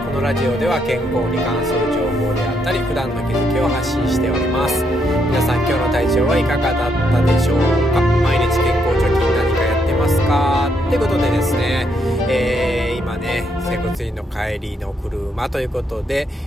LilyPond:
<<
  \new Staff \with { instrumentName = "Violin section" } { \time 3/4 \key bes \major \tempo 4 = 181 r4 g''4 g''4 | r4 f''4 f''4 | r4 f''4 f''4 | r4 f''4 f''4 |
r4 ees''4 ees''4 | r4 f''4 f''4 | r4 f''4 f''4 | \key f \major r4 f''4 f''4 |
r4 f''4 f''4 | r4 e''4 e''4 | r4 e''4 e''4 | r4 f''4 f''4 |
r4 g''4 e''4 | r4 f''4 f''4 | }
  \new Staff \with { instrumentName = "Violin section" } { \time 3/4 \key bes \major r4 <bes' ees''>4 <bes' ees''>4 | r4 <f' ees''>4 <f' ees''>4 | r4 <f' ees''>4 <f' ees''>4 | r4 <f' d''>4 <f' d''>4 |
r4 <fis' ees''>4 <fis' ees''>4 | r4 <f' d''>4 <f' d''>4 | r4 <f' d''>4 <f' d''>4 | \key f \major r4 <a' c''>4 <a' c''>4 |
r4 <a' c''>4 <a' c''>4 | r4 <bes' c''>4 <bes' c''>4 | r4 <bes' c''>4 <bes' c''>4 | r4 <a' c''>4 <a' c''>4 |
r4 <g' d''>4 <bes' c''>4 | r4 <a' c''>4 <a' c''>4 | }
  \new Staff \with { instrumentName = "French horn section" } { \time 3/4 \key bes \major << { ees''2. | ees''2.~ | ees''2. | d''2. |
ees''2. | d''2.~ | d''2. | \key f \major c''2.~ |
c''2. | c''2.~ | c''2. | c''2. |
bes'2. | a'2. | } \\ { g'2. | f'2.~ | f'2. | f'2. |
fis'2. | f'2.~ | f'2. | f'2.~ |
f'2. | e'2.~ | e'2. | f'2. |
g'2 e'4 | f'2. | } >> }
  \new Staff \with { instrumentName = "Viola section" } { \time 3/4 \key bes \major g'4 bes'2 | a'2.~ | a'4 f'2 | g'2 f'4 |
a'4 c''4 a'4~ | a'4 g'4 f'4 | g'4 f'2~ | \key f \major f'4 a'4 g'4 |
f'4 a'2 | bes'2 c''4 | bes'4 g'4 e'4 | f'4 a'4 f'4 |
g'4 d'4 e'4 | f'2. | }
  \new Staff \with { instrumentName = "Cello section" } { \time 3/4 \key bes \major bes4. a8 bes4 | c'4. ees'8 d'4 | c'2~ c'8 r8 | bes4 d'4 c'8 d'8 |
c'4. bes8 c'4 | d'4 ees'8 f'8 ees'4 | d'2~ d'8 r8 | \key f \major c'4. d'8 e'4 |
f'2. | g'2 e'4 | d'4. c'4 r8 | d'2 c'4 |
bes4 a4 g4 | g4 f2 | }
  \new Staff \with { instrumentName = "Double bass section" } { \clef bass \time 3/4 \key bes \major g,,4 r2 | a,,4 r2 | a,,4 r2 | bes,,4 r2 |
a,,4 r2 | bes,,4 r2 | bes,,4 r2 | \key f \major a,,4 r2 |
a,,4 r2 | g,,4 r2 | g,,4 r2 | a,,4 r2 |
bes,,4 r4 c,4 | f,4 r2 | }
>>